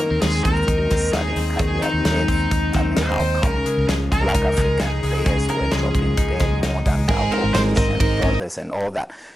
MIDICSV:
0, 0, Header, 1, 6, 480
1, 0, Start_track
1, 0, Tempo, 457317
1, 1674, Time_signature, 4, 2, 24, 8
1, 8815, End_track
2, 0, Start_track
2, 0, Title_t, "Lead electric guitar"
2, 0, Program_c, 0, 29
2, 0, Note_on_c, 0, 70, 85
2, 220, Note_off_c, 0, 70, 0
2, 224, Note_on_c, 0, 68, 80
2, 458, Note_off_c, 0, 68, 0
2, 462, Note_on_c, 0, 70, 89
2, 1182, Note_off_c, 0, 70, 0
2, 1186, Note_on_c, 0, 68, 79
2, 1664, Note_off_c, 0, 68, 0
2, 1677, Note_on_c, 0, 68, 85
2, 1909, Note_on_c, 0, 63, 84
2, 1923, Note_off_c, 0, 68, 0
2, 2143, Note_off_c, 0, 63, 0
2, 2156, Note_on_c, 0, 63, 80
2, 3119, Note_on_c, 0, 72, 90
2, 3146, Note_off_c, 0, 63, 0
2, 3599, Note_on_c, 0, 70, 89
2, 3613, Note_off_c, 0, 72, 0
2, 4073, Note_off_c, 0, 70, 0
2, 4077, Note_on_c, 0, 68, 81
2, 4142, Note_off_c, 0, 68, 0
2, 4328, Note_on_c, 0, 70, 84
2, 5036, Note_off_c, 0, 70, 0
2, 5040, Note_on_c, 0, 68, 78
2, 5486, Note_off_c, 0, 68, 0
2, 5529, Note_on_c, 0, 68, 70
2, 5768, Note_off_c, 0, 68, 0
2, 5772, Note_on_c, 0, 70, 89
2, 6005, Note_off_c, 0, 70, 0
2, 6009, Note_on_c, 0, 68, 73
2, 6921, Note_off_c, 0, 68, 0
2, 7435, Note_on_c, 0, 68, 87
2, 7675, Note_on_c, 0, 70, 89
2, 7683, Note_off_c, 0, 68, 0
2, 7907, Note_off_c, 0, 70, 0
2, 7911, Note_on_c, 0, 72, 99
2, 7977, Note_off_c, 0, 72, 0
2, 8152, Note_on_c, 0, 75, 103
2, 8621, Note_off_c, 0, 75, 0
2, 8634, Note_on_c, 0, 75, 111
2, 8815, Note_off_c, 0, 75, 0
2, 8815, End_track
3, 0, Start_track
3, 0, Title_t, "Twelve-string acoustic guitar"
3, 0, Program_c, 1, 25
3, 7431, Note_on_c, 1, 56, 79
3, 7439, Note_on_c, 1, 60, 83
3, 7447, Note_on_c, 1, 63, 85
3, 7454, Note_on_c, 1, 70, 96
3, 7663, Note_off_c, 1, 70, 0
3, 7674, Note_off_c, 1, 56, 0
3, 7676, Note_on_c, 1, 70, 58
3, 7678, Note_off_c, 1, 60, 0
3, 7681, Note_off_c, 1, 63, 0
3, 7695, Note_on_c, 1, 63, 49
3, 7707, Note_on_c, 1, 60, 43
3, 7908, Note_off_c, 1, 60, 0
3, 7910, Note_on_c, 1, 56, 88
3, 7915, Note_off_c, 1, 63, 0
3, 7916, Note_off_c, 1, 70, 0
3, 7921, Note_on_c, 1, 60, 80
3, 7928, Note_on_c, 1, 63, 84
3, 7935, Note_on_c, 1, 70, 94
3, 8136, Note_off_c, 1, 70, 0
3, 8148, Note_on_c, 1, 70, 63
3, 8151, Note_off_c, 1, 63, 0
3, 8152, Note_off_c, 1, 56, 0
3, 8158, Note_off_c, 1, 60, 0
3, 8164, Note_on_c, 1, 63, 54
3, 8178, Note_on_c, 1, 60, 46
3, 8384, Note_off_c, 1, 60, 0
3, 8387, Note_on_c, 1, 56, 59
3, 8391, Note_off_c, 1, 70, 0
3, 8397, Note_on_c, 1, 60, 60
3, 8399, Note_off_c, 1, 63, 0
3, 8410, Note_on_c, 1, 63, 71
3, 8421, Note_on_c, 1, 70, 57
3, 8612, Note_off_c, 1, 70, 0
3, 8625, Note_on_c, 1, 70, 62
3, 8630, Note_off_c, 1, 56, 0
3, 8630, Note_off_c, 1, 63, 0
3, 8635, Note_off_c, 1, 60, 0
3, 8642, Note_on_c, 1, 63, 49
3, 8658, Note_on_c, 1, 60, 41
3, 8815, Note_off_c, 1, 60, 0
3, 8815, Note_off_c, 1, 63, 0
3, 8815, Note_off_c, 1, 70, 0
3, 8815, End_track
4, 0, Start_track
4, 0, Title_t, "Clean electric guitar"
4, 0, Program_c, 2, 27
4, 0, Note_on_c, 2, 51, 76
4, 0, Note_on_c, 2, 58, 54
4, 0, Note_on_c, 2, 63, 67
4, 109, Note_off_c, 2, 58, 0
4, 109, Note_on_c, 2, 60, 38
4, 230, Note_on_c, 2, 56, 53
4, 459, Note_off_c, 2, 60, 0
4, 472, Note_on_c, 2, 60, 54
4, 706, Note_off_c, 2, 63, 0
4, 710, Note_on_c, 2, 63, 61
4, 942, Note_off_c, 2, 60, 0
4, 954, Note_on_c, 2, 60, 51
4, 1191, Note_off_c, 2, 63, 0
4, 1195, Note_on_c, 2, 63, 66
4, 1424, Note_off_c, 2, 60, 0
4, 1436, Note_on_c, 2, 60, 51
4, 1669, Note_off_c, 2, 51, 0
4, 1674, Note_on_c, 2, 51, 73
4, 1902, Note_off_c, 2, 60, 0
4, 1914, Note_on_c, 2, 60, 58
4, 2151, Note_off_c, 2, 56, 0
4, 2155, Note_on_c, 2, 56, 53
4, 2385, Note_off_c, 2, 60, 0
4, 2398, Note_on_c, 2, 60, 60
4, 2633, Note_off_c, 2, 63, 0
4, 2637, Note_on_c, 2, 63, 62
4, 2871, Note_off_c, 2, 60, 0
4, 2884, Note_on_c, 2, 60, 56
4, 3116, Note_off_c, 2, 63, 0
4, 3121, Note_on_c, 2, 63, 64
4, 3350, Note_off_c, 2, 60, 0
4, 3363, Note_on_c, 2, 60, 60
4, 3596, Note_off_c, 2, 51, 0
4, 3600, Note_on_c, 2, 49, 73
4, 3648, Note_off_c, 2, 60, 0
4, 3838, Note_off_c, 2, 56, 0
4, 3838, Note_on_c, 2, 56, 62
4, 4080, Note_on_c, 2, 53, 53
4, 4112, Note_off_c, 2, 63, 0
4, 4317, Note_off_c, 2, 56, 0
4, 4321, Note_on_c, 2, 56, 59
4, 4561, Note_on_c, 2, 63, 69
4, 4796, Note_off_c, 2, 56, 0
4, 4800, Note_on_c, 2, 56, 58
4, 5031, Note_off_c, 2, 63, 0
4, 5035, Note_on_c, 2, 63, 65
4, 5276, Note_off_c, 2, 56, 0
4, 5280, Note_on_c, 2, 56, 62
4, 5506, Note_off_c, 2, 49, 0
4, 5518, Note_on_c, 2, 49, 72
4, 5754, Note_off_c, 2, 56, 0
4, 5758, Note_on_c, 2, 56, 59
4, 5982, Note_off_c, 2, 53, 0
4, 5995, Note_on_c, 2, 53, 59
4, 6235, Note_off_c, 2, 56, 0
4, 6239, Note_on_c, 2, 56, 53
4, 6476, Note_off_c, 2, 63, 0
4, 6480, Note_on_c, 2, 63, 60
4, 6712, Note_off_c, 2, 56, 0
4, 6716, Note_on_c, 2, 56, 56
4, 6954, Note_off_c, 2, 63, 0
4, 6958, Note_on_c, 2, 63, 61
4, 7192, Note_off_c, 2, 56, 0
4, 7196, Note_on_c, 2, 56, 55
4, 7431, Note_off_c, 2, 49, 0
4, 7436, Note_off_c, 2, 56, 0
4, 7436, Note_off_c, 2, 63, 0
4, 7436, Note_on_c, 2, 56, 84
4, 7440, Note_on_c, 2, 70, 72
4, 7483, Note_off_c, 2, 53, 0
4, 7677, Note_on_c, 2, 60, 61
4, 7912, Note_off_c, 2, 70, 0
4, 7916, Note_on_c, 2, 70, 75
4, 8143, Note_off_c, 2, 60, 0
4, 8156, Note_on_c, 2, 60, 60
4, 8390, Note_off_c, 2, 70, 0
4, 8395, Note_on_c, 2, 70, 77
4, 8638, Note_on_c, 2, 61, 64
4, 8756, Note_off_c, 2, 61, 0
4, 8756, Note_on_c, 2, 63, 56
4, 8815, Note_off_c, 2, 56, 0
4, 8815, Note_off_c, 2, 60, 0
4, 8815, Note_off_c, 2, 63, 0
4, 8815, Note_off_c, 2, 70, 0
4, 8815, End_track
5, 0, Start_track
5, 0, Title_t, "Fingered electric bass"
5, 0, Program_c, 3, 33
5, 110, Note_on_c, 3, 39, 90
5, 209, Note_off_c, 3, 39, 0
5, 232, Note_on_c, 3, 39, 81
5, 429, Note_off_c, 3, 39, 0
5, 470, Note_on_c, 3, 39, 84
5, 668, Note_off_c, 3, 39, 0
5, 713, Note_on_c, 3, 39, 83
5, 910, Note_off_c, 3, 39, 0
5, 958, Note_on_c, 3, 39, 85
5, 1153, Note_off_c, 3, 39, 0
5, 1184, Note_on_c, 3, 39, 97
5, 1385, Note_off_c, 3, 39, 0
5, 1425, Note_on_c, 3, 39, 99
5, 1625, Note_off_c, 3, 39, 0
5, 1672, Note_on_c, 3, 39, 104
5, 1870, Note_off_c, 3, 39, 0
5, 2027, Note_on_c, 3, 39, 77
5, 2129, Note_off_c, 3, 39, 0
5, 2151, Note_on_c, 3, 39, 88
5, 2350, Note_off_c, 3, 39, 0
5, 2395, Note_on_c, 3, 39, 86
5, 2592, Note_off_c, 3, 39, 0
5, 2638, Note_on_c, 3, 39, 94
5, 2834, Note_off_c, 3, 39, 0
5, 2880, Note_on_c, 3, 39, 84
5, 3076, Note_off_c, 3, 39, 0
5, 3117, Note_on_c, 3, 39, 99
5, 3314, Note_off_c, 3, 39, 0
5, 3356, Note_on_c, 3, 39, 100
5, 3553, Note_off_c, 3, 39, 0
5, 3600, Note_on_c, 3, 37, 83
5, 3796, Note_off_c, 3, 37, 0
5, 3958, Note_on_c, 3, 37, 87
5, 4057, Note_off_c, 3, 37, 0
5, 4076, Note_on_c, 3, 37, 88
5, 4274, Note_off_c, 3, 37, 0
5, 4321, Note_on_c, 3, 37, 93
5, 4517, Note_off_c, 3, 37, 0
5, 4560, Note_on_c, 3, 37, 99
5, 4757, Note_off_c, 3, 37, 0
5, 4802, Note_on_c, 3, 37, 87
5, 4998, Note_off_c, 3, 37, 0
5, 5044, Note_on_c, 3, 37, 100
5, 5239, Note_off_c, 3, 37, 0
5, 5279, Note_on_c, 3, 37, 85
5, 5476, Note_off_c, 3, 37, 0
5, 5520, Note_on_c, 3, 37, 88
5, 5717, Note_off_c, 3, 37, 0
5, 5881, Note_on_c, 3, 37, 89
5, 5979, Note_off_c, 3, 37, 0
5, 6001, Note_on_c, 3, 37, 83
5, 6197, Note_off_c, 3, 37, 0
5, 6241, Note_on_c, 3, 37, 69
5, 6437, Note_off_c, 3, 37, 0
5, 6482, Note_on_c, 3, 37, 83
5, 6678, Note_off_c, 3, 37, 0
5, 6721, Note_on_c, 3, 37, 88
5, 6917, Note_off_c, 3, 37, 0
5, 6958, Note_on_c, 3, 37, 102
5, 7155, Note_off_c, 3, 37, 0
5, 7199, Note_on_c, 3, 37, 89
5, 7395, Note_off_c, 3, 37, 0
5, 7437, Note_on_c, 3, 32, 105
5, 7634, Note_off_c, 3, 32, 0
5, 7800, Note_on_c, 3, 32, 84
5, 7897, Note_off_c, 3, 32, 0
5, 7917, Note_on_c, 3, 32, 92
5, 8113, Note_off_c, 3, 32, 0
5, 8158, Note_on_c, 3, 32, 98
5, 8353, Note_off_c, 3, 32, 0
5, 8400, Note_on_c, 3, 32, 90
5, 8594, Note_off_c, 3, 32, 0
5, 8640, Note_on_c, 3, 32, 94
5, 8815, Note_off_c, 3, 32, 0
5, 8815, End_track
6, 0, Start_track
6, 0, Title_t, "Drums"
6, 228, Note_on_c, 9, 42, 74
6, 230, Note_on_c, 9, 38, 88
6, 333, Note_off_c, 9, 42, 0
6, 335, Note_off_c, 9, 38, 0
6, 472, Note_on_c, 9, 36, 88
6, 472, Note_on_c, 9, 42, 61
6, 577, Note_off_c, 9, 36, 0
6, 577, Note_off_c, 9, 42, 0
6, 714, Note_on_c, 9, 36, 82
6, 716, Note_on_c, 9, 42, 91
6, 819, Note_off_c, 9, 36, 0
6, 821, Note_off_c, 9, 42, 0
6, 951, Note_on_c, 9, 42, 57
6, 956, Note_on_c, 9, 38, 32
6, 957, Note_on_c, 9, 36, 67
6, 1056, Note_off_c, 9, 42, 0
6, 1061, Note_off_c, 9, 38, 0
6, 1062, Note_off_c, 9, 36, 0
6, 1190, Note_on_c, 9, 38, 112
6, 1192, Note_on_c, 9, 42, 84
6, 1294, Note_off_c, 9, 38, 0
6, 1297, Note_off_c, 9, 42, 0
6, 1428, Note_on_c, 9, 46, 68
6, 1533, Note_off_c, 9, 46, 0
6, 1671, Note_on_c, 9, 42, 83
6, 1673, Note_on_c, 9, 36, 102
6, 1776, Note_off_c, 9, 42, 0
6, 1778, Note_off_c, 9, 36, 0
6, 1914, Note_on_c, 9, 42, 61
6, 2019, Note_off_c, 9, 42, 0
6, 2152, Note_on_c, 9, 42, 72
6, 2153, Note_on_c, 9, 38, 95
6, 2257, Note_off_c, 9, 42, 0
6, 2258, Note_off_c, 9, 38, 0
6, 2397, Note_on_c, 9, 36, 75
6, 2398, Note_on_c, 9, 42, 66
6, 2502, Note_off_c, 9, 36, 0
6, 2503, Note_off_c, 9, 42, 0
6, 2638, Note_on_c, 9, 36, 79
6, 2638, Note_on_c, 9, 42, 96
6, 2743, Note_off_c, 9, 36, 0
6, 2743, Note_off_c, 9, 42, 0
6, 2870, Note_on_c, 9, 42, 56
6, 2875, Note_on_c, 9, 38, 28
6, 2880, Note_on_c, 9, 36, 72
6, 2975, Note_off_c, 9, 42, 0
6, 2979, Note_off_c, 9, 38, 0
6, 2985, Note_off_c, 9, 36, 0
6, 3113, Note_on_c, 9, 38, 118
6, 3115, Note_on_c, 9, 42, 91
6, 3218, Note_off_c, 9, 38, 0
6, 3220, Note_off_c, 9, 42, 0
6, 3354, Note_on_c, 9, 46, 69
6, 3459, Note_off_c, 9, 46, 0
6, 3601, Note_on_c, 9, 36, 107
6, 3603, Note_on_c, 9, 42, 80
6, 3706, Note_off_c, 9, 36, 0
6, 3708, Note_off_c, 9, 42, 0
6, 3842, Note_on_c, 9, 42, 63
6, 3946, Note_off_c, 9, 42, 0
6, 4080, Note_on_c, 9, 42, 77
6, 4082, Note_on_c, 9, 38, 101
6, 4185, Note_off_c, 9, 42, 0
6, 4187, Note_off_c, 9, 38, 0
6, 4322, Note_on_c, 9, 36, 73
6, 4326, Note_on_c, 9, 42, 62
6, 4427, Note_off_c, 9, 36, 0
6, 4431, Note_off_c, 9, 42, 0
6, 4561, Note_on_c, 9, 42, 97
6, 4562, Note_on_c, 9, 36, 83
6, 4666, Note_off_c, 9, 42, 0
6, 4667, Note_off_c, 9, 36, 0
6, 4793, Note_on_c, 9, 42, 62
6, 4798, Note_on_c, 9, 38, 29
6, 4803, Note_on_c, 9, 36, 71
6, 4898, Note_off_c, 9, 42, 0
6, 4903, Note_off_c, 9, 38, 0
6, 4908, Note_off_c, 9, 36, 0
6, 5034, Note_on_c, 9, 38, 116
6, 5036, Note_on_c, 9, 42, 81
6, 5139, Note_off_c, 9, 38, 0
6, 5141, Note_off_c, 9, 42, 0
6, 5280, Note_on_c, 9, 46, 71
6, 5385, Note_off_c, 9, 46, 0
6, 5520, Note_on_c, 9, 42, 80
6, 5521, Note_on_c, 9, 36, 102
6, 5625, Note_off_c, 9, 42, 0
6, 5626, Note_off_c, 9, 36, 0
6, 5759, Note_on_c, 9, 42, 58
6, 5864, Note_off_c, 9, 42, 0
6, 5998, Note_on_c, 9, 42, 69
6, 6000, Note_on_c, 9, 38, 95
6, 6103, Note_off_c, 9, 42, 0
6, 6105, Note_off_c, 9, 38, 0
6, 6241, Note_on_c, 9, 36, 79
6, 6242, Note_on_c, 9, 42, 57
6, 6346, Note_off_c, 9, 36, 0
6, 6347, Note_off_c, 9, 42, 0
6, 6481, Note_on_c, 9, 42, 101
6, 6482, Note_on_c, 9, 36, 79
6, 6586, Note_off_c, 9, 42, 0
6, 6587, Note_off_c, 9, 36, 0
6, 6714, Note_on_c, 9, 42, 58
6, 6719, Note_on_c, 9, 38, 32
6, 6722, Note_on_c, 9, 36, 81
6, 6819, Note_off_c, 9, 42, 0
6, 6824, Note_off_c, 9, 38, 0
6, 6827, Note_off_c, 9, 36, 0
6, 6958, Note_on_c, 9, 38, 106
6, 6961, Note_on_c, 9, 42, 97
6, 7063, Note_off_c, 9, 38, 0
6, 7066, Note_off_c, 9, 42, 0
6, 7197, Note_on_c, 9, 46, 61
6, 7198, Note_on_c, 9, 36, 75
6, 7302, Note_off_c, 9, 46, 0
6, 7303, Note_off_c, 9, 36, 0
6, 7439, Note_on_c, 9, 36, 119
6, 7442, Note_on_c, 9, 49, 100
6, 7544, Note_off_c, 9, 36, 0
6, 7547, Note_off_c, 9, 49, 0
6, 7682, Note_on_c, 9, 51, 54
6, 7787, Note_off_c, 9, 51, 0
6, 7920, Note_on_c, 9, 51, 70
6, 7921, Note_on_c, 9, 38, 102
6, 8025, Note_off_c, 9, 51, 0
6, 8026, Note_off_c, 9, 38, 0
6, 8157, Note_on_c, 9, 36, 87
6, 8158, Note_on_c, 9, 51, 58
6, 8262, Note_off_c, 9, 36, 0
6, 8263, Note_off_c, 9, 51, 0
6, 8399, Note_on_c, 9, 36, 88
6, 8401, Note_on_c, 9, 51, 99
6, 8504, Note_off_c, 9, 36, 0
6, 8506, Note_off_c, 9, 51, 0
6, 8630, Note_on_c, 9, 51, 57
6, 8638, Note_on_c, 9, 36, 82
6, 8735, Note_off_c, 9, 51, 0
6, 8743, Note_off_c, 9, 36, 0
6, 8815, End_track
0, 0, End_of_file